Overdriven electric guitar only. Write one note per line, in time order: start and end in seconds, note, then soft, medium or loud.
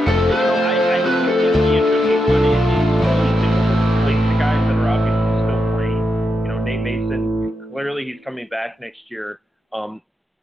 0.06 0.83 F3 medium
0.06 0.82 A3 medium
0.06 0.80 C4 medium
0.06 0.80 F4 medium
0.06 0.79 A4 medium
0.79 1.54 F3 medium
0.79 1.52 A3 medium
0.79 1.53 C4 medium
0.79 1.53 F4 medium
0.79 1.56 A4 medium
1.53 2.26 D3 medium
1.53 2.27 D4 medium
1.53 2.27 F4 medium
1.53 2.26 A4 medium
2.27 3.01 D4 medium
2.27 3.01 F4 medium
2.27 3.00 A4 medium
2.31 3.02 D3 medium
3.01 7.47 A2 medium
3.01 7.47 E3 medium
3.01 7.48 A3 medium
3.01 7.48 C4 loud
3.01 7.49 E4 medium